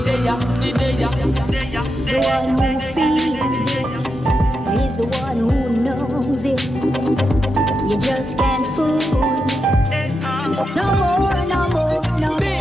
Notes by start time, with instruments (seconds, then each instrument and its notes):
Already playing: steel-string acoustic guitar B2, felt piano B4
0.06 steel-string acoustic guitar B3
0.49 steel-string acoustic guitar D4
0.92 steel-string acoustic guitar B2
1.32 steel-string acoustic guitar C3
1.76 steel-string acoustic guitar D3
2.17 steel-string acoustic guitar E2, felt piano E5
2.59 steel-string acoustic guitar G3, felt piano G5
2.96 felt piano G#5
3.01 steel-string acoustic guitar B3, felt piano A5
3.41 steel-string acoustic guitar B2, felt piano B5
3.84 steel-string acoustic guitar B3, felt piano D6
4.25 steel-string acoustic guitar G4, felt piano A5
4.65 steel-string acoustic guitar E2, felt piano G5
5.08 steel-string acoustic guitar G3
5.49 steel-string acoustic guitar B3
5.92 steel-string acoustic guitar B2
6.33 steel-string acoustic guitar B3
6.75 steel-string acoustic guitar G4
7.16 steel-string acoustic guitar G2
7.56 steel-string acoustic guitar D3, felt piano A5
8.01 steel-string acoustic guitar B3
8.39 steel-string acoustic guitar G4, felt piano B5
8.85 steel-string acoustic guitar D4
9.22 steel-string acoustic guitar G4, felt piano A5
9.63 steel-string acoustic guitar G2, felt piano G5
10.08 steel-string acoustic guitar E3
10.51 steel-string acoustic guitar G3
10.88 felt piano G5
10.92 steel-string acoustic guitar G4
11.33 steel-string acoustic guitar D4